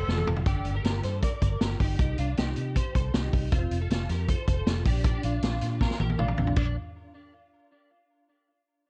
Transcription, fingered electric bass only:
0.08 0.24 F1 loud
0.27 0.43 F1 loud
0.46 0.62 G1 medium
0.65 0.81 G1 loud
0.84 1.00 G1 loud
1.04 1.27 G2 medium
1.42 1.57 G1 loud
1.61 1.76 G1 loud
1.80 1.96 G1 loud
1.99 2.15 C2 medium
2.19 2.34 C2 loud
2.38 2.53 C2 medium
2.57 2.80 C3 medium
2.95 3.10 C2 loud
3.14 3.29 C2 medium
3.33 3.49 C2 medium
3.52 3.68 F1 loud
3.71 3.87 F1 medium
3.90 4.06 F1 medium
4.09 4.33 F2 loud
4.48 4.63 F1 loud
4.66 4.82 F1 loud
4.85 5.17 A#1 loud
5.24 5.39 A#1 loud
5.43 5.58 A#1 medium
5.62 5.85 A#2 loud
6.00 6.15 A#1 loud
6.19 6.35 A#1 medium
6.39 6.54 A#1 medium
6.57 6.75 A#1 medium

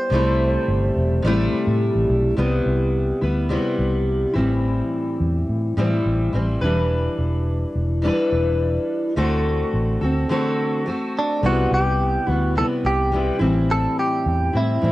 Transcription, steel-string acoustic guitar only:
0.00 0.12 G3 soft
0.00 0.12 B3 soft
0.00 0.15 E4 soft
0.10 1.21 C3 medium
0.10 1.24 G3 medium
0.10 1.25 A3 medium
0.15 1.27 E4 medium
1.22 2.35 C3 medium
1.22 2.37 G3 medium
1.22 2.38 A3 medium
1.27 2.38 E4 loud
2.37 3.22 C3 medium
2.37 3.24 G3 medium
2.37 3.22 B3 medium
2.37 3.21 E4 medium
3.21 3.49 G3 soft
3.21 3.50 B3 soft
3.21 3.50 E4 soft
3.49 4.35 C3 medium
3.49 4.36 G3 medium
3.49 4.35 B3 medium
3.49 4.33 E4 medium
4.33 5.78 G3 medium
4.33 5.77 C4 medium
4.33 5.79 E4 medium
4.38 5.76 A2 medium
4.38 5.77 E3 medium
5.77 6.34 A2 medium
5.77 6.32 E3 medium
5.77 6.34 G3 medium
5.77 6.34 C4 medium
5.77 6.36 E4 medium
6.33 6.62 E3 medium
6.33 6.62 G3 medium
6.33 6.63 C4 medium
6.33 6.62 E4 medium
6.61 8.02 G3 medium
6.61 8.04 D4 medium
6.61 8.04 E4 medium
6.61 8.03 B4 medium
6.66 8.01 E3 medium
8.02 9.16 E3 medium
8.02 9.16 G3 medium
8.02 9.17 D4 medium
8.02 9.17 E4 medium
8.07 9.18 B4 medium
9.16 10.01 D3 medium
9.16 10.02 A3 medium
9.16 10.04 C4 medium
9.16 10.02 F#4 medium
9.16 10.00 A4 medium
10.01 10.29 C4 soft
10.01 10.30 F#4 soft
10.01 10.30 A4 medium
10.29 10.86 D3 medium
10.29 10.85 A3 medium
10.29 10.87 C4 medium
10.29 10.87 F#4 medium
10.29 10.88 A4 medium
10.86 11.43 A3 medium
10.86 11.44 C4 medium
10.86 11.44 F#4 medium
10.86 11.45 A4 medium
11.43 12.28 C3 medium
11.43 12.30 G3 medium
11.43 12.27 B3 medium
11.43 12.26 E4 medium
12.27 12.56 G3 soft
12.27 12.57 B3 soft
12.27 12.56 E4 soft
12.55 13.11 C3 medium
12.55 13.13 G3 medium
12.55 13.13 B3 medium
12.55 13.15 E4 medium
13.12 13.41 C3 medium
13.12 13.41 G3 medium
13.12 13.40 B3 medium
13.12 13.38 E4 medium
13.39 14.81 E3 medium
13.39 14.56 G3 medium
13.39 14.54 C4 medium
13.39 14.53 E4 medium
13.45 14.56 A2 medium
14.53 14.82 G3 soft
14.53 14.83 C4 soft
14.53 14.82 E4 soft
14.81 14.92 E3 medium
14.81 14.92 G3 medium
14.81 14.92 C4 medium
14.81 14.92 E4 medium

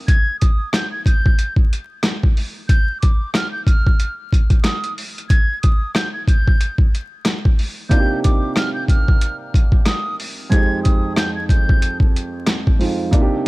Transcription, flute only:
0.08 0.37 G#6 loud
0.40 0.70 D#6 medium
0.74 0.90 G6 medium
0.92 1.04 G#6 medium
1.06 1.54 G6 medium
2.68 2.98 G6 loud
3.01 3.30 D6 medium
3.34 3.51 F6 medium
3.52 3.65 G6 medium
3.66 4.14 F6 medium
4.63 4.93 D#6 medium
5.30 5.59 G#6 loud
5.62 5.92 D#6 medium
5.95 6.12 G6 medium
6.13 6.26 G#6 medium
6.28 6.76 G6 medium
7.90 8.20 G6 loud
8.24 8.53 D6 medium
8.56 8.72 F6 medium
8.74 8.87 G6 medium
8.89 9.37 F6 medium
9.87 10.16 D#6 medium
10.51 10.81 G#6 loud
10.83 11.13 D#6 medium
11.17 11.34 G6 medium
11.35 11.48 G#6 medium
11.49 11.97 G6 medium

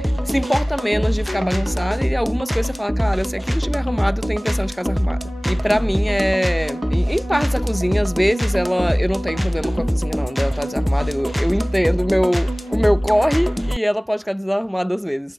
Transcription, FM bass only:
0.05 0.16 B1 medium
0.29 0.41 B1 loud
0.92 1.49 B1 medium
1.66 1.99 B1 medium
2.01 2.13 B1 medium
2.26 2.37 B1 loud
2.89 3.46 B1 medium
3.62 3.95 B1 medium
3.98 4.10 B1 loud
4.23 4.34 B1 loud
4.86 5.43 B1 medium
5.70 5.91 F#1 medium
5.95 6.06 B1 loud
6.20 6.31 B1 loud
6.82 7.40 B1 medium
7.56 7.89 B1 medium
7.91 8.03 B1 medium
8.16 8.28 B1 loud
8.79 9.54 B1 medium
9.53 9.62 D2 medium
9.64 9.75 B1 medium
9.77 9.87 F#1 medium
9.88 10.00 B1 loud
10.13 10.24 B1 loud
10.76 11.33 B1 medium
11.50 11.82 B1 medium
11.85 11.96 B1 loud
12.10 12.21 B1 loud
12.72 13.30 B1 medium
13.57 13.77 F#1 loud

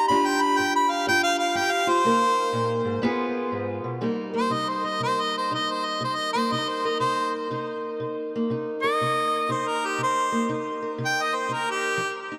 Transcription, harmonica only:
0.08 0.28 B5 medium
0.26 0.43 G5 medium
0.42 0.60 B5 medium
0.58 0.73 G5 medium
0.76 0.92 B5 medium
0.91 1.06 F5 medium
1.09 1.23 G5 loud
1.23 1.38 F5 loud
1.39 1.58 F5 medium
1.57 1.73 G5 medium
1.71 1.91 F5 medium
1.89 2.84 C5 loud
4.36 4.54 C5 medium
4.53 4.70 D#5 medium
4.69 4.87 C5 medium
4.86 5.01 D#5 medium
5.03 5.22 C5 medium
5.21 5.35 D#5 medium
5.38 5.52 C5 medium
5.55 5.73 D#5 medium
5.71 5.87 C5 medium
5.85 6.01 D#5 medium
6.04 6.17 C5 medium
6.16 6.32 D#5 medium
6.33 6.54 C5 medium
6.52 6.70 D#5 medium
6.69 6.88 C5 medium
6.86 6.99 D#5 medium
7.00 7.32 C5 loud
8.83 9.53 D#5 loud
9.51 9.69 C5 medium
9.68 9.88 A#4 medium
9.86 10.01 G4 medium
10.03 10.50 C5 medium
11.05 11.24 G5 medium
11.22 11.37 D#5 medium
11.35 11.54 C5 medium
11.53 11.72 A#4 medium
11.71 12.16 G4 medium

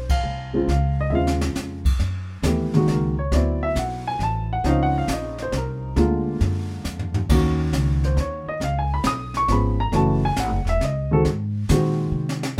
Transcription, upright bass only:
0.00 0.22 B1 medium
0.24 0.66 C2 medium
0.67 1.10 C#2 medium
1.10 1.54 D#2 medium
1.55 1.98 F2 medium
1.99 2.42 F#2 medium
2.42 2.86 D#2 medium
2.87 3.30 C#2 medium
3.31 3.75 D2 medium
3.75 4.19 B1 medium
4.19 4.63 A1 medium
4.64 5.07 C#2 medium
5.08 5.51 A#1 medium
5.52 5.95 C2 medium
5.96 6.39 D2 medium
6.40 6.83 F#2 medium
6.84 7.27 F2 medium
7.29 7.72 D#2 medium
7.72 8.16 C#2 medium
8.17 8.45 D#2 medium
8.46 muted upright bass stroke soft
8.60 9.04 C#2 medium
9.04 9.48 B1 medium
9.48 9.91 G#1 medium
9.92 10.36 F#1 medium
10.37 10.51 A1 medium
10.51 10.64 F#1 medium
10.65 10.80 E1 medium
10.80 11.24 C#2 medium
11.25 11.68 G#2 medium
11.69 12.11 A#2 medium
12.11 12.56 C3 medium

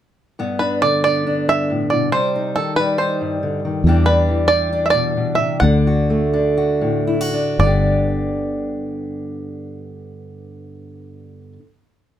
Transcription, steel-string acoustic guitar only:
0.39 1.47 G2 medium
0.39 1.04 B3 soft
0.60 1.25 D4 soft
0.82 2.12 D3 soft
1.06 2.10 B3 soft
1.27 2.10 D4 soft
1.48 2.10 G2 soft
1.70 1.91 A2 soft
1.93 2.12 B2 soft
2.13 2.55 C3 medium
2.13 2.79 G3 soft
2.36 2.99 D#4 soft
2.56 3.42 D#3 soft
2.79 3.86 G3 soft
3.01 3.83 D#4 soft
3.21 3.82 G2 soft
3.43 3.63 D3 soft
3.65 3.85 D#3 soft
3.86 5.62 E2 medium
3.86 4.27 E3 soft
3.86 4.49 G3 soft
3.86 4.07 D4 soft
3.86 5.61 G4 soft
4.08 4.72 D4 soft
4.29 5.59 E3 soft
4.50 5.62 G3 soft
4.73 5.63 D4 soft
4.94 5.16 B2 soft
5.17 5.39 B2 soft
5.40 5.62 C3 soft
5.62 7.60 D3 medium
5.62 6.32 D4 soft
5.87 6.56 F#4 soft
6.10 7.57 A3 soft
6.34 7.32 D4 soft
6.57 7.07 F#4 medium
6.81 7.59 A2 soft
7.07 7.21 E4 soft
7.21 7.60 F#4 soft
7.33 7.56 D4 soft
7.59 11.56 G2 soft
7.59 11.58 D3 soft
7.59 11.60 B3 soft
7.65 11.62 D4 soft
7.65 11.64 G4 soft

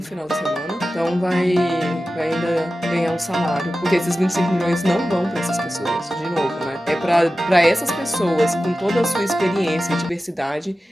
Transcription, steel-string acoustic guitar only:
0.04 0.53 D#3 medium
0.29 0.54 G3 medium
0.29 0.54 A#3 medium
0.29 0.54 D#4 medium
0.29 0.55 G4 medium
0.56 1.04 A#2 medium
0.80 1.05 G3 loud
0.80 1.05 A#3 loud
0.80 1.05 D#4 medium
0.80 1.06 G4 loud
1.05 1.54 F2 medium
1.30 1.44 F3 medium
1.30 1.44 A3 medium
1.30 1.44 C4 medium
1.30 1.42 F4 loud
1.43 1.56 C4 soft
1.43 1.55 F4 medium
1.56 2.05 C3 medium
1.81 1.94 F3 medium
1.81 1.95 A3 medium
1.81 1.94 C4 medium
1.81 1.92 F4 loud
1.94 2.07 C4 soft
1.94 2.06 F4 medium
2.06 2.55 A#2 medium
2.30 2.44 F3 medium
2.30 2.45 A#3 medium
2.30 2.45 D4 medium
2.30 2.44 F4 medium
2.45 2.57 D4 medium
2.45 2.57 F4 soft
2.57 3.06 F2 medium
2.82 3.06 F3 medium
2.82 3.07 A#3 loud
2.82 3.07 D4 loud
2.82 3.08 F4 loud
3.08 3.56 A#2 loud
3.33 3.58 F3 medium
3.33 3.58 A#3 medium
3.33 3.58 D4 medium
3.33 3.59 F4 loud
3.59 4.07 F2 medium
3.85 3.98 F3 medium
3.85 3.98 A#3 loud
3.85 3.98 D4 loud
3.85 3.97 F4 loud
3.98 4.10 D4 medium
3.98 4.09 F4 medium
4.10 4.58 A#2 medium
4.34 4.59 F3 medium
4.34 4.59 A#3 medium
4.34 4.60 D4 medium
4.34 4.60 F4 loud
4.60 5.08 F2 medium
4.84 5.09 F3 medium
4.84 5.09 A#3 medium
4.84 5.10 D4 loud
4.84 5.10 F4 loud
5.11 5.59 A#2 medium
5.35 5.60 F3 medium
5.35 5.60 A#3 medium
5.35 5.60 D4 medium
5.35 5.61 F4 medium
5.62 5.85 C3 medium
5.87 6.11 D3 loud
6.11 6.60 D#3 medium
6.36 6.61 G3 medium
6.36 6.61 A#3 medium
6.36 6.61 D#4 medium
6.36 6.62 G4 medium
6.63 7.10 A#2 medium
6.86 7.11 G3 medium
6.86 7.11 A#3 medium
6.86 7.12 D#4 loud
6.86 7.12 G4 loud
7.13 7.61 D#3 medium
7.38 7.62 G3 medium
7.38 7.62 A#3 medium
7.38 7.63 D#4 loud
7.38 7.63 G4 medium
7.63 8.11 A#2 medium
7.88 8.12 G3 loud
7.88 8.13 A#3 medium
7.88 8.13 D#4 loud
7.88 8.14 G4 loud
8.14 8.62 F2 loud
8.38 8.52 F3 medium
8.38 8.52 A3 medium
8.38 8.53 C4 medium
8.38 8.52 F4 medium
8.53 8.65 C4 soft
8.53 8.64 F4 medium
8.64 9.12 C3 medium
8.89 9.13 F3 medium
8.89 9.14 A3 medium
8.89 9.14 C4 loud
8.89 9.14 F4 loud
9.15 9.63 A#2 loud
9.38 9.52 F3 medium
9.38 9.53 A#3 medium
9.38 9.53 D4 loud
9.38 9.51 F4 medium
9.53 9.65 D4 medium
9.53 9.64 F4 medium
9.64 10.09 F2 medium
9.89 10.09 F3 loud
9.89 10.09 A#3 loud
9.89 10.09 D4 loud
9.89 10.09 F4 loud

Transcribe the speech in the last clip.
final de semana. Então vai, vai ainda ganhar um salário. Porque esses 25 milhões não vão para essas pessoas, de novo, né? É para essas pessoas, com toda a sua experiência e diversidade,